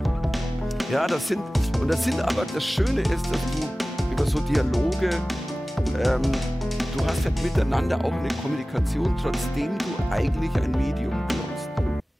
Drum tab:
HH |--------------------------------|x---x---x---x---x---x---x---x---|x---x---xxxxx---x---x---x---x---|x---x---x---x---x---x---x---x---|
SD |------o---------o-----o---------|----------------o---------------|------o---------o---------------|----------------o---------------|
BD |o---o---------------------------|o---o---------------------o-----|o-------------------o---o-o-----|o---o---------------------o-----|

HH |x---x---x---x-x-x---x---x---o---|--------------------------------|--------------------------------|--------------------------------|
SD |------o---------o-----o---------|----------------o---------------|------o---------o---------------|----------------o---------------|
BD |o---o---------------o---o-o-----|o---o---------------------o-----|o-------------------o---o-o-----|o---o---------------------o-----|